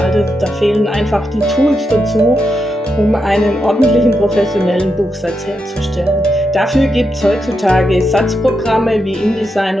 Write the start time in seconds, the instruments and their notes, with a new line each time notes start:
Already playing: fingered electric bass E1, kalimba C#5
0.00 steel-string acoustic guitar B2
0.28 kalimba B4
0.46 steel-string acoustic guitar C#3
0.75 kalimba A4
0.94 fingered electric bass D2, steel-string acoustic guitar D3
1.41 steel-string acoustic guitar D3 A3 D4 F#4, kalimba D5
1.72 steel-string acoustic guitar D4 F#4
1.89 fingered electric bass A1, steel-string acoustic guitar A2, kalimba E5
2.19 kalimba D5
2.36 steel-string acoustic guitar D3 A3 D4 F#4, kalimba A4
2.84 fingered electric bass D2, steel-string acoustic guitar D3, kalimba B4
3.33 steel-string acoustic guitar D3 A3 D4 F#4, kalimba A4
3.64 kalimba A4
3.82 fingered electric bass A1, steel-string acoustic guitar A2, kalimba D5
4.13 kalimba B4
4.31 steel-string acoustic guitar D3 A3 D4 F#4
4.61 kalimba B4
4.79 fingered electric bass G1, steel-string acoustic guitar G2
5.27 steel-string acoustic guitar D3 G3 B3 G4, kalimba G4
5.58 steel-string acoustic guitar B3 G4
5.76 fingered electric bass D2, steel-string acoustic guitar B2, kalimba B4
6.07 kalimba D5
6.24 steel-string acoustic guitar C3, kalimba D5
6.73 fingered electric bass D2, steel-string acoustic guitar D3
7.20 steel-string acoustic guitar D3 A3 D4 F#4, kalimba D4
7.52 kalimba F#4
7.69 fingered electric bass B1, steel-string acoustic guitar B2, kalimba A4
8.00 kalimba A4
8.17 fingered electric bass A1, steel-string acoustic guitar A2
8.48 kalimba G4
8.65 fingered electric bass G1, steel-string acoustic guitar G2
9.13 steel-string acoustic guitar D3 G3 B3 G4
9.44 steel-string acoustic guitar B3 G4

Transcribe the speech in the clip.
Also da fehlen einfach die Tools dazu, um einen ordentlichen professionellen Buchsatz herzustellen. Dafür gibt's heutzutage Satzprogramme wie InDesign